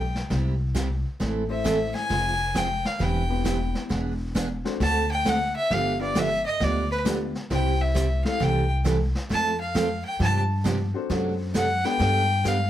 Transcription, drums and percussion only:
0.15 snare soft
0.30 brush sweep medium
0.30 kick soft
0.30 snare medium
0.75 kick soft
0.75 snare medium
0.75 hi-hat pedal medium
1.20 brush sweep medium
1.20 kick soft
1.20 snare soft
1.65 kick soft
1.65 snare medium
1.65 hi-hat pedal medium
1.95 snare soft
2.10 brush sweep medium
2.10 kick soft
2.10 snare soft
2.55 kick soft
2.55 snare medium
2.55 hi-hat pedal medium
2.85 snare soft
3.00 brush sweep soft
3.00 kick soft
3.00 snare soft
3.45 kick soft
3.45 snare medium
3.45 hi-hat pedal medium
3.75 snare soft
3.90 brush sweep soft
3.90 kick soft
3.90 snare medium
4.35 kick soft
4.35 snare medium
4.35 hi-hat pedal medium
4.65 snare soft
4.80 brush sweep medium
4.80 kick soft
4.80 snare soft
5.25 kick soft
5.25 snare medium
5.25 hi-hat pedal medium
5.71 brush sweep medium
5.71 kick soft
5.71 snare soft
6.15 kick soft
6.15 snare medium
6.15 hi-hat pedal medium
6.60 brush sweep medium
6.60 kick soft
6.60 snare soft
7.05 kick soft
7.05 snare medium
7.05 hi-hat pedal medium
7.35 snare soft
7.50 brush sweep medium
7.50 kick soft
7.50 snare medium
7.95 kick soft
7.95 snare medium
7.95 hi-hat pedal medium
8.25 snare soft
8.40 brush sweep medium
8.40 kick soft
8.40 snare medium
8.85 kick soft
8.85 snare medium
8.85 hi-hat pedal soft
9.15 snare soft
9.30 brush sweep medium
9.30 kick soft
9.30 snare soft
9.75 kick soft
9.75 snare medium
9.75 hi-hat pedal medium
10.20 brush sweep soft
10.20 kick soft
10.20 snare soft
10.65 kick soft
10.65 snare medium
10.65 hi-hat pedal medium
11.10 brush sweep medium
11.10 kick soft
11.10 snare soft
11.55 kick soft
11.55 snare medium
11.55 hi-hat pedal medium
11.85 snare soft
12.00 brush sweep soft
12.00 kick soft
12.00 snare medium
12.45 kick soft
12.45 snare medium
12.45 hi-hat pedal medium

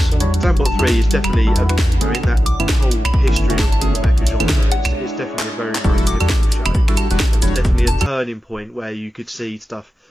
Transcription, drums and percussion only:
0.12 closed hi-hat soft
0.20 open hi-hat loud
0.34 closed hi-hat medium
0.43 kick loud
0.57 closed hi-hat soft
0.65 open hi-hat loud
0.79 closed hi-hat medium
0.79 claves medium
0.88 kick loud
0.88 snare loud
1.02 closed hi-hat soft
1.11 open hi-hat loud
1.24 finger snap medium
1.24 closed hi-hat medium
1.24 claves medium
1.33 kick loud
1.56 open hi-hat loud
1.69 finger snap medium
1.69 closed hi-hat medium
1.78 kick loud
1.78 snare loud
1.92 closed hi-hat soft
2.01 open hi-hat loud
2.15 finger snap medium
2.15 closed hi-hat medium
2.15 claves medium
2.23 kick loud
2.37 closed hi-hat soft
2.46 open hi-hat loud
2.60 closed hi-hat medium
2.60 claves medium
2.69 kick loud
2.69 snare loud
2.82 closed hi-hat soft
2.91 open hi-hat loud
3.05 finger snap medium
3.05 closed hi-hat medium
3.05 claves medium
3.14 kick loud
3.27 finger snap medium
3.36 open hi-hat loud
3.36 claves medium
3.50 open hi-hat medium
3.59 kick loud
3.59 snare loud
3.72 closed hi-hat soft
3.81 open hi-hat loud
3.95 closed hi-hat medium
4.04 kick loud
4.18 closed hi-hat soft
4.27 open hi-hat loud
4.40 closed hi-hat medium
4.40 claves medium
4.49 kick loud
4.49 snare loud
4.63 closed hi-hat soft
4.72 open hi-hat loud
4.85 finger snap medium
4.85 closed hi-hat medium
4.85 claves medium
5.39 clap loud
5.75 clap medium
5.84 kick loud
5.84 shaker soft
5.98 closed hi-hat soft
5.98 shaker soft
6.07 open hi-hat loud
6.07 shaker medium
6.20 closed hi-hat medium
6.20 claves medium
6.20 shaker soft
6.29 kick loud
6.29 snare loud
6.29 shaker soft
6.43 closed hi-hat soft
6.43 shaker soft
6.52 open hi-hat loud
6.52 shaker medium
6.66 finger snap medium
6.66 closed hi-hat medium
6.66 claves medium
6.66 shaker soft
6.75 kick loud
6.75 shaker soft
6.88 finger snap medium
6.88 shaker soft
6.97 open hi-hat loud
6.97 claves medium
6.97 shaker medium
7.11 open hi-hat medium
7.11 shaker soft
7.20 kick loud
7.20 snare loud
7.20 shaker soft
7.33 closed hi-hat medium
7.33 shaker soft
7.42 open hi-hat loud
7.42 shaker medium
7.56 closed hi-hat medium
7.56 shaker soft
7.65 kick loud
7.65 shaker soft
7.78 closed hi-hat soft
7.78 shaker soft
7.87 open hi-hat loud
7.87 shaker medium
8.01 closed hi-hat medium
8.01 claves medium
8.01 shaker soft

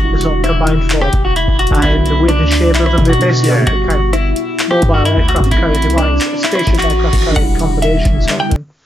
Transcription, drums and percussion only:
0.21 closed hi-hat medium
0.44 cross-stick medium
0.44 closed hi-hat medium
0.67 closed hi-hat medium
0.90 clap loud
0.90 closed hi-hat medium
1.01 cross-stick loud
1.13 kick medium
1.13 closed hi-hat medium
1.36 closed hi-hat medium
1.48 kick loud
1.59 closed hi-hat medium
1.67 kick medium
1.67 closed hi-hat medium
1.75 closed hi-hat medium
1.82 kick loud
1.82 closed hi-hat medium
2.06 closed hi-hat medium
2.28 cross-stick medium
2.28 closed hi-hat medium
2.52 clap medium
2.52 open hi-hat medium
2.75 clap loud
2.75 closed hi-hat medium
2.86 cross-stick loud
2.98 kick medium
2.98 closed hi-hat soft
3.05 closed hi-hat medium
3.13 closed hi-hat medium
3.21 closed hi-hat medium
3.44 open hi-hat medium
3.67 kick loud
3.67 closed hi-hat medium
3.90 closed hi-hat medium
4.13 cross-stick medium
4.13 closed hi-hat medium
4.36 closed hi-hat medium
4.59 clap loud
4.59 closed hi-hat medium
4.71 cross-stick loud
4.82 kick medium
4.82 closed hi-hat medium
5.05 closed hi-hat medium
5.17 kick loud
5.28 closed hi-hat medium
5.36 kick loud
5.36 closed hi-hat medium
5.44 closed hi-hat medium
5.51 kick loud
5.51 closed hi-hat medium
5.75 closed hi-hat medium
5.82 closed hi-hat medium
5.90 closed hi-hat medium
5.98 cross-stick medium
5.98 closed hi-hat medium
6.21 clap medium
6.21 closed hi-hat medium
6.44 clap loud
6.44 closed hi-hat medium
6.51 cross-stick loud
6.51 closed hi-hat medium
6.59 closed hi-hat medium
6.67 kick medium
6.67 closed hi-hat soft
6.75 clap medium
6.75 closed hi-hat medium
6.82 closed hi-hat medium
6.90 closed hi-hat medium
7.13 kick medium
7.13 open hi-hat medium
7.36 kick loud
7.36 closed hi-hat medium
7.36 crash loud
7.59 closed hi-hat medium
7.82 closed hi-hat medium
8.05 kick medium
8.05 closed hi-hat medium
8.28 clap loud
8.28 closed hi-hat medium
8.51 kick medium
8.51 closed hi-hat medium

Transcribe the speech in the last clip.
the sort of combined form, uh, in the in the shape of them. They're basically Yeah. like the kind of mobile aircraft carrier thing, like a spaceship aircraft carrier combination sort of thing.